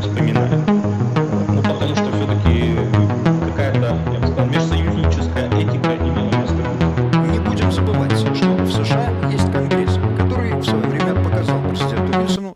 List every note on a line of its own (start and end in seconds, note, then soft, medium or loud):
0.03 0.19 G#2 medium
0.19 0.35 D#3 medium
0.35 0.46 B2 loud
0.52 0.63 D#3 medium
0.68 0.79 G#3 loud
0.84 0.95 G#2 medium
1.00 1.15 B2 medium
1.16 1.23 D#3 loud
1.32 1.43 G#2 medium
1.48 1.64 G#2 medium
1.64 1.75 G#3 loud
1.81 1.96 G#2 medium
1.97 2.03 G#3 loud
2.13 2.19 G#2 medium
2.29 2.40 G#2 medium
2.45 2.52 E2 loud
2.61 2.77 E2 medium
2.77 2.93 B2 medium
2.93 3.04 G#2 loud
3.10 3.21 B2 medium
3.26 3.37 E3 loud
3.42 3.53 E2 medium
3.58 3.73 G#2 medium
3.74 3.81 B2 loud
3.90 4.01 E2 medium
4.06 4.22 B2 medium
4.23 4.29 E2 medium
4.39 4.50 B2 medium
4.55 4.66 E3 loud
4.71 4.82 E2 medium
4.87 5.02 G#2 medium
5.03 5.10 E2 loud
5.19 5.35 E2 medium
5.36 5.51 B2 medium
5.52 5.63 G#2 loud
5.68 5.79 B2 medium
5.84 5.95 E3 loud
6.00 6.11 E2 medium
6.16 6.31 G#2 medium
6.32 6.39 B2 loud
6.48 6.59 E2 medium
6.64 6.80 B2 medium
6.81 6.87 E2 loud
6.97 7.08 B2 medium
7.13 7.24 E3 loud
7.29 7.40 E2 medium
7.45 7.61 G#2 medium
7.61 7.68 F#2 loud
7.77 7.93 F#2 medium
7.94 8.09 C#3 medium
8.10 8.21 A2 loud
8.26 8.37 C#3 medium
8.42 8.53 F#3 loud
8.58 8.69 F#2 medium
8.74 8.90 A2 medium
8.90 8.97 C#3 loud
9.07 9.17 F#2 medium
9.23 9.38 C#3 medium
9.39 9.45 F#2 loud
9.55 9.66 C#3 medium
9.71 9.82 F#3 loud
9.87 9.98 F#2 medium
10.03 10.19 A2 medium
10.19 10.26 F#2 loud
10.35 10.51 F#2 medium
10.51 10.67 C#3 medium
10.68 10.79 A2 loud
10.84 10.95 C#3 medium
11.00 11.11 F#3 loud
11.16 11.27 F#2 medium
11.32 11.47 A2 medium
11.48 11.55 C#3 loud
11.64 11.75 F#2 medium
11.80 11.87 C#3 loud
11.97 12.08 F#2 loud
12.13 12.19 F#3 loud
12.29 12.36 F#3 medium